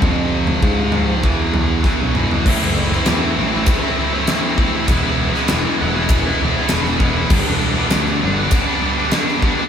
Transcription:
<<
  \new Staff \with { instrumentName = "Distorted electric guitar" } { \time 4/4 \key e \phrygian \tempo 4 = 99 <f, c f>4 <f, c f>8 <f, c f>8 <e, b, e>4 <e, b, e>8 <e, b, e>8 | \key a \minor <a, e a c' e'>16 <a c' e'>8 <a c' e'>16 <a, e a c' e'>8 <e a c' e'>16 <a c' e'>8 <a c' e'>16 <e a c' e'>16 <a c' e'>16 <a, e a c' e'>8 <e a c' e'>16 <a c' e'>16 | <e gis b e'>16 <gis b e'>8 <gis b e'>16 <e gis b e'>8 <e gis b e'>16 <gis b e'>8 <gis b e'>16 <e gis b e'>16 <gis b e'>16 <e gis b e'>8 <e gis b e'>16 <gis b e'>16 | <g, d g b d'>16 <g b d'>8 <g b d'>16 <g, d g b d'>8 <d g b d'>16 <g b d'>8 <g b d'>16 <d g b d'>16 <g b d'>16 <g, d g b d'>8 <d g b d'>16 <g b d'>16 | }
  \new Staff \with { instrumentName = "Picked electric bass" } { \clef bass \time 4/4 \key e \phrygian f,4 aes,4 e,4~ e,16 b,,8 r16 | \key a \minor a,,16 fis,,8. e,8 a,,8 r2 | e,,16 e,,8 r16 e,,16 r16 e,,4 e,,16 r16 e,,8 e,,8 | g,,16 e,,8. d,8 g,,8 r2 | }
  \new DrumStaff \with { instrumentName = "Drums" } \drummode { \time 4/4 <bd tomfh>8. tomfh16 bd8 tomfh8 bd8 tomfh8 <bd sn>8 toml16 tomfh16 | <cymc bd>8. sn16 <rb sn>4 <bd rb>4 <rb sn>8 bd8 | <bd rb>8. sn16 <rb sn>4 <bd rb>4 <rb sn>16 sn16 bd8 | <cymc bd>4 <rb sn>16 sn8. <bd rb>4 <rb sn>16 sn16 bd8 | }
>>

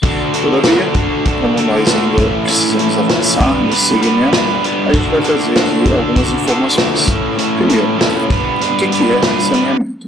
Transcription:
<<
  \new Staff \with { instrumentName = "Overdriven electric guitar" } { \time 4/4 \key d \major \tempo 4 = 98 <d d' fis' a'>8 <d d' fis' a'>8 <d d' fis' a'>8 <d d' fis' a'>8 <d d' fis' a'>8 <d d' fis' a'>8 <d d' fis' a'>8 <a, a cis' e' a'>8 | <a, a cis' e' a'>8 <a, a cis' e' a'>8 <a, a cis' e' a'>8 <g b d' b'>8 <g b d' b'>8 <g b d' b'>8 <g b d' b'>8 <g b d' b'>8 | <d d' fis' a'>8 <d d' fis' a'>8 <d d' fis' a'>8 <d d' fis' a'>8 <d d' fis' a'>8 <d d' fis' a'>8 <d d' fis' a'>8 <a, a cis' e' a'>8 | <a, a cis' e' a'>8 <a, a cis' e' a'>8 <a, a cis' e' a'>8 <g b d' b'>8 <g b d' b'>8 <g b d' b'>8 <g b d' b'>8 <g b d' b'>8 | }
  \new Staff \with { instrumentName = "Overdriven electric guitar" } { \time 4/4 \key d \major <d d' fis' a'>8 <d d' fis' a'>8 <d d' fis' a'>8 <d d' fis' a'>8 <d d' fis' a'>8 <d d' fis' a'>8 <d d' fis' a'>8 <a, e a cis' e' a'>8 | <a, e a cis' e' a'>8 <a, e a cis' e' a'>8 <a, e a cis' e' a'>8 <g b d' b'>8 <g b d' b'>8 <g b d' b'>8 <g b d' b'>8 <g b d' b'>8 | <d d' fis' a'>8 <d d' fis' a'>8 <d d' fis' a'>8 <d d' fis' a'>8 <d d' fis' a'>8 <d d' fis' a'>8 <d d' fis' a'>8 <a, a cis' e' a'>8 | <a, a cis' e' a'>8 <a, a cis' e' a'>8 <a, a cis' e' a'>8 <g b d' b'>8 <g b d' b'>8 <g b d' b'>8 <g b d' b'>8 <g b d' b'>8 | }
  \new DrumStaff \with { instrumentName = "Drums" } \drummode { \time 4/4 <hh bd>8 hh8 <hh sn>8 <hh bd>8 <hh bd>8 hh8 <hh sn>8 <hh bd>8 | hh8 hh8 <hh sn>8 <hh bd>8 hh8 hh8 <hh sn>8 hh8 | <hh bd>8 hh8 <hh sn>8 <hh bd>8 <hh bd>8 hh8 <hh sn>16 sn16 <hh bd>8 | hh8 hh8 <hh sn>8 <hh bd sn>8 hh8 hh8 <hh sn>8 hh8 | }
>>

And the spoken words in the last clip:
Todavia, como nós ainda precisamos avançar nesse segmento, a gente vai trazer aqui algumas informações. Primeiro, o que é saneamento?